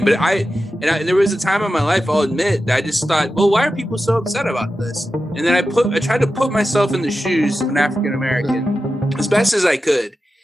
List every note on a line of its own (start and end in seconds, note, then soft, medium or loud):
0.02 0.16 G#3 loud
0.20 0.29 F3 medium
0.38 0.52 A#2 medium
0.55 0.65 A#2 medium
0.73 0.79 F3 medium
0.91 1.05 D#3 medium
1.08 1.18 F3 medium
1.26 1.35 G#3 loud
1.43 1.58 F3 medium
1.61 1.75 F3 medium
1.79 1.93 A#2 medium
1.96 2.06 A#2 medium
2.14 2.28 G#3 medium
2.31 2.41 F3 medium
2.49 2.63 A#2 medium
2.67 2.76 A#2 medium
2.84 2.90 F3 medium
3.02 3.16 D#3 loud
3.20 3.29 F3 medium
3.37 3.47 G#3 loud
3.55 3.69 F3 medium
3.73 3.87 F3 medium
3.90 4.05 A#2 medium
4.08 4.18 A#2 medium
4.26 4.40 G#3 medium
4.43 4.53 F3 medium
4.61 4.75 A#2 medium
4.79 4.88 A#2 medium
4.96 5.02 F3 medium
5.14 5.28 D#3 loud
5.32 5.41 F3 medium
5.49 5.59 C4 medium
5.66 5.81 G#3 medium
5.84 5.99 G#3 medium
6.02 6.16 C#3 medium
6.20 6.29 C#3 medium
6.37 6.52 C4 medium
6.55 6.64 G#3 medium
6.73 6.87 C#3 medium
6.90 7.00 C#3 medium
7.08 7.14 G#3 medium
7.25 7.40 G3 loud
7.43 7.53 G#3 medium
7.61 7.70 C4 loud
7.78 7.93 G#3 medium
7.96 8.10 G#3 medium
8.14 8.28 C#3 medium
8.31 8.41 C#3 medium
8.49 8.63 C4 loud
8.66 8.76 G#3 medium
8.84 8.99 C#3 medium
9.02 9.12 C#3 medium
9.19 9.25 G#3 medium
9.37 9.49 G3 medium